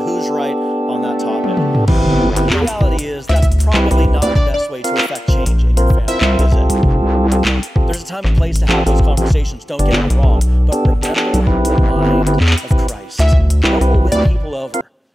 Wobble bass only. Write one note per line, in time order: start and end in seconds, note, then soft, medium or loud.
1.88 2.03 A1 loud
2.06 2.48 G1 loud
2.50 2.65 E2 loud
3.74 3.89 C2 loud
4.22 4.33 D2 medium
6.21 6.36 C2 loud
6.69 6.81 C2 medium
6.83 6.98 F1 loud
7.00 7.42 C2 loud
7.45 7.60 C2 loud
8.68 8.83 A1 medium
9.17 9.28 A1 loud
9.92 10.07 G1 loud
11.34 11.76 B1 loud
11.78 11.93 A1 loud
11.95 12.38 G1 loud
12.40 12.55 E2 loud
13.64 13.78 C2 loud
14.12 14.23 D2 loud